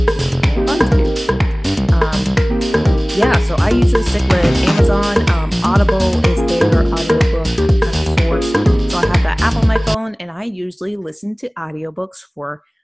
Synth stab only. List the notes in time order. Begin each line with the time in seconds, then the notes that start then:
Already playing: G#3 C4 D#4 G#4
0.56 A#3 C4 D#4 G4
0.91 A#3 C4 D#4 G4
2.49 A#3 C4 D#4 G4
2.84 A#3 C4 D#4 G4
4.43 A#3 C4 D#4 G4
4.78 A#3 C#4 F4 G#4
6.36 A#3 C#4 F4 G#4
6.71 G#3 A#3 C#4 F4
8.30 A#3 C#4 F4 G#4
8.65 A#3 C4 D#4 G4